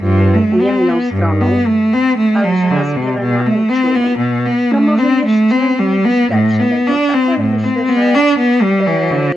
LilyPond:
\new Staff \with { instrumentName = "Cello" } { \time 3/4 \key g \major \tempo 4 = 58 g,16 a16 c'16 b16 g,16 b16 a16 c'16 a16 fis16 d16 c16 | b,16 a16 c'16 b16 b,16 b16 a16 c'16 a16 c'16 g16 b16 | a,16 b16 d'16 c'16 a,16 c'16 b16 d'16 b16 g16 e16 d16 | }